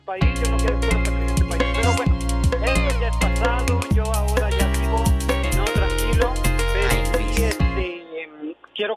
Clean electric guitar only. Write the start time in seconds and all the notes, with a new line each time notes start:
0.21 C#4 F4 G#4 C5
0.91 C#4 F4 G#4 C5
1.60 C#4 F4 G#4 C5
1.74 C#4 F4 G#4 C5
2.75 C#4 F4 G#4 C5
3.21 C#4 F4 G#4 C5
4.60 C#4 E4 G4 A#4
5.29 C#4 E4 G4 A#4
5.43 D#4 F4 G#4 C5
6.44 D#4 F4 G#4 C5
6.91 D#4 F4 G#4 C5
7.60 C#4 F4 G#4 C5